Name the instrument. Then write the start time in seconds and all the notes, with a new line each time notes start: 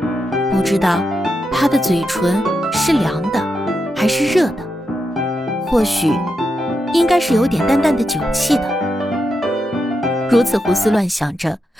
upright piano
Already playing: D4 B4 D5
0.02 B1 B2
0.31 C3 G4 G5
0.52 E4 C5 E5
0.64 E3 G3 C4
0.81 A4 A5
0.93 G2 G4 G5
1.11 F4 F5
1.24 E3 A3 B3 A4 A5
1.43 B4 B5
1.51 C3 C5 C6
1.72 G4 E5 G5
1.85 E3 G3 C4
2.03 C5 C6
2.15 A2 B4 B5
2.33 A4 A5
2.45 E3 G3 C#4 C#5 C#6
2.63 E5 E6
2.74 D2 A4 A5
2.94 F#4 D5 F#5
3.05 D3 A3 C4
3.24 B4 B5
3.35 G2 A4 A5
3.55 G4 G5
3.66 D3 G3 B3 E4 E5
3.86 D4 D5
3.97 C3 C4 G4 C5
4.28 B1 B2
4.57 A1 A2
4.88 B1 B2
5.16 C3 C5 E5 G5
5.37 E5
5.47 E3 G3 C4 G5
5.67 A5
5.78 G2 D5 F5 G#5
5.96 G5
6.08 F3 G3 B3 G5 G#5 B5
6.27 C6
6.38 C3 E4 A5
6.58 C5 E5 G5
6.68 B2 D4
6.87 A5
6.98 A2 C4 C5 E5 G5
7.28 F2 A3
7.59 G2 G4 B4 E5
7.79 G4 B4 D5
7.90 G3 B3 D4
8.08 G5
8.20 D2 A4 C5 E5
8.39 D5
8.50 F#3 C4 D4 C5 D5 F#5
8.69 B4 D5 G5
8.81 G2 B3
9.00 D5
9.11 B2 D4 F5
9.31 E5
9.42 A2 C4 G4 B4 D5
9.72 B2 D4
9.90 F5
10.03 C3 C5 E5 G5
10.21 E5
10.33 G3 C4 E4 G5
10.52 A5
10.65 G2 D5 E5 G5
10.82 F5